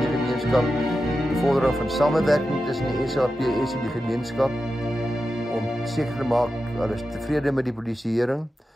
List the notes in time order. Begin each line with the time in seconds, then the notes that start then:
Already playing: A#1 D#3 A#3 D4 F#4 A#4 F#5
0.15 D3 A#3 A#4 F#5
0.43 A#1 D#3 A#3 A#4 F#5
0.73 A#3 A#4 F#5
0.87 F3
1.00 A#1 D#3 A#3 A#4 F#5
1.30 F3 A#3 A#4 F#5
1.58 A#1 D#3 A3 C4 F4 C5 F5
1.88 A3 C5 F5
2.17 A#1 G3 A3 C5 F5
2.46 F3 A3 C5 F5
2.77 A#1 D#3 A3 C5 F5
3.07 D3 A3 C5 F5
3.38 A#1 C3 A3 D#4 C5 F5
3.70 A3 C5 F5
3.87 D#3
4.01 A#1 A#2 A#3 D4 F4 D5 F5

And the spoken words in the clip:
die gemeenskap bevordering van samewerking tussen die SAPS en die gemeenskap om seker te maak hulle is tevrede met die polisieering,